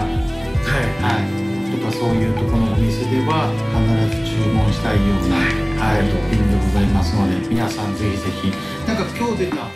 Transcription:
0.00 0.51 E1 medium
0.00 2.71 B2 medium
0.00 0.52 E3 medium
0.00 2.71 G3 medium
0.00 0.71 B3 medium
0.00 0.16 D4 medium
0.00 0.52 E4 medium
0.00 0.82 E4 medium
0.00 2.71 G4 medium
0.00 0.27 A4 medium
0.00 0.44 B4 medium
0.00 7.17 B4 medium
0.00 0.27 F#5 loud
0.00 shaker soft
0.16 1.54 D4 medium
0.16 kick loud
0.16 shaker soft
0.28 0.53 E5 loud
0.28 shaker medium
0.44 0.55 B4 medium
0.44 shaker soft
0.54 0.91 G1 medium
0.54 2.72 D3 medium
0.54 2.73 D4 medium
0.54 1.81 B4 medium
0.54 1.34 D5 loud
0.54 kick loud
0.54 shaker soft
0.71 2.08 B3 medium
0.71 shaker soft
0.82 1.09 E4 medium
0.82 shaker medium
0.98 1.74 G2 medium
0.98 shaker soft
1.10 2.19 E4 medium
1.10 finger snap medium
1.10 shaker soft
1.27 shaker soft
1.38 shaker medium
1.54 2.97 D4 medium
1.54 shaker soft
1.65 shaker soft
1.81 1.92 B4 loud
1.81 shaker soft
1.92 3.18 B4 medium
1.92 2.49 B4 loud
1.92 finger snap medium
1.92 shaker medium
2.08 2.71 G1 medium
2.08 3.46 B3 medium
2.08 shaker soft
2.20 2.47 E4 medium
2.20 shaker soft
2.37 low woodblock medium
2.37 shaker soft
2.47 3.57 E4 medium
2.47 2.76 C#5 loud
2.47 kick medium
2.47 shaker medium
2.65 shaker soft
2.75 4.09 A1 medium
2.75 4.93 C#3 medium
2.75 4.93 E3 medium
2.75 7.11 A3 medium
2.75 7.11 B3 medium
2.75 4.93 E4 medium
2.75 3.04 B4 loud
2.75 kick loud
2.75 shaker soft
2.91 4.29 C#4 medium
2.91 shaker soft
3.02 3.31 A4 medium
3.02 shaker medium
3.18 3.29 B4 loud
3.18 shaker soft
3.30 3.56 B4 loud
3.30 4.56 B4 medium
3.30 finger snap medium
3.30 shaker soft
3.46 4.84 B3 medium
3.46 shaker soft
3.57 3.85 E4 medium
3.57 3.87 C#5 loud
3.57 shaker medium
3.74 kick loud
3.74 low woodblock medium
3.74 shaker soft
3.85 4.95 E4 medium
3.85 4.40 E5 loud
3.85 shaker soft
4.02 shaker soft
4.12 4.97 A1 medium
4.12 finger snap medium
4.12 kick medium
4.12 shaker medium
4.29 5.73 C#4 medium
4.29 shaker soft
4.41 4.70 C#5 loud
4.41 shaker soft
4.56 4.67 B4 medium
4.56 kick medium
4.56 shaker soft
4.68 5.94 B4 medium
4.68 6.61 D5 loud
4.68 shaker medium
4.84 6.21 B3 medium
4.84 shaker soft
4.95 5.32 B1 medium
4.95 7.13 D3 medium
4.95 7.13 F#3 medium
4.95 5.22 E4 medium
4.95 7.13 F#4 medium
4.95 kick loud
4.95 shaker soft
5.12 shaker soft
5.23 7.04 E4 medium
5.23 shaker medium
5.39 6.34 F#1 medium
5.39 shaker soft
5.50 finger snap medium
5.50 shaker soft
5.67 6.60 D4 medium
5.67 shaker soft
5.78 shaker medium
5.94 6.05 B4 loud
5.94 low woodblock medium
5.94 shaker soft
6.05 8.10 B4 medium
6.05 shaker soft
6.21 9.32 B3 medium
6.21 shaker soft
6.33 6.84 B1 loud
6.33 6.76 F#4 medium
6.33 finger snap medium
6.33 shaker medium
6.50 shaker soft
6.61 9.40 D4 medium
6.61 shaker soft
6.76 6.87 F#4 medium
6.76 kick medium
6.76 low woodblock medium
6.76 shaker soft
6.88 7.11 E2 medium
6.88 9.31 F#4 medium
6.88 kick loud
6.88 shaker medium
7.04 9.51 E4 medium
7.04 shaker soft
7.13 7.94 E2 medium
7.13 9.51 D3 medium
7.13 7.95 G3 medium
7.13 9.51 G3 medium
7.13 9.51 B3 medium
7.13 7.95 B3 medium
7.13 7.96 D4 medium
7.13 9.33 E4 medium
7.13 7.96 F#4 medium
7.13 9.51 B4 medium
7.13 9.32 D5 loud
7.13 9.51 D6 medium
7.13 shaker soft
7.33 shaker soft
7.44 shaker medium
7.60 shaker soft
7.71 finger snap medium
7.71 shaker soft
7.88 shaker soft
7.96 8.77 E2 medium
7.96 8.77 G3 medium
7.96 8.78 B3 medium
7.96 8.78 D4 medium
7.96 shaker medium
8.00 8.79 F#4 loud
8.15 shaker soft
8.26 shaker soft
8.43 shaker soft
8.53 finger snap medium
8.53 shaker medium
8.70 shaker soft
8.79 9.32 E2 medium
8.79 9.33 G3 medium
8.79 9.33 B3 medium
8.79 9.33 D4 medium
8.79 9.33 F#4 medium
8.79 shaker soft
8.97 shaker soft
9.09 shaker medium
9.25 shaker soft
9.33 9.51 E2 medium
9.33 9.51 G3 medium
9.33 9.51 B3 medium
9.33 9.51 D4 medium
9.33 9.51 F#4 medium
9.33 9.51 F#4 loud
9.33 9.51 E5 loud
9.33 shaker soft

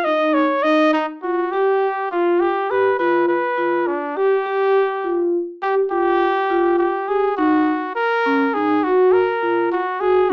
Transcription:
0.05 0.37 D#4 medium
0.05 0.35 D#5 medium
0.34 0.65 C#5 medium
0.63 0.95 D#4 medium
0.63 0.93 D#5 loud
0.93 1.07 D#4 medium
1.22 1.39 F4 medium
1.22 1.53 F#4 medium
1.51 2.11 G4 medium
1.51 1.84 G4 medium
2.11 2.42 F4 medium
2.40 2.72 G4 medium
2.71 2.86 G4 medium
2.71 2.99 B4 medium
2.99 3.30 F4 medium
2.99 3.26 B4 medium
3.28 3.89 B4 medium
3.58 3.88 F4 medium
3.87 4.18 D4 medium
4.17 5.36 G4 medium
4.17 4.32 G4 medium
4.46 4.77 G4 medium
5.04 5.35 F4 medium
5.62 5.75 G4 medium
5.62 5.78 G4 medium
5.91 6.22 F4 medium
5.91 6.75 G4 medium
6.50 6.81 F4 medium
6.79 7.10 G4 medium
7.08 7.24 G4 medium
7.08 7.36 G#4 medium
7.37 7.69 D#4 medium
7.37 7.92 F#4 medium
7.96 8.55 A#4 medium
8.26 8.41 C#4 medium
8.54 8.71 D#4 medium
8.54 8.85 G#4 medium
8.84 9.14 F#4 medium
8.84 9.15 F#4 medium
9.13 9.71 A#4 medium
9.43 9.73 F4 medium
9.72 10.02 F#4 medium
10.01 10.16 F#4 medium
10.01 10.31 G#4 medium

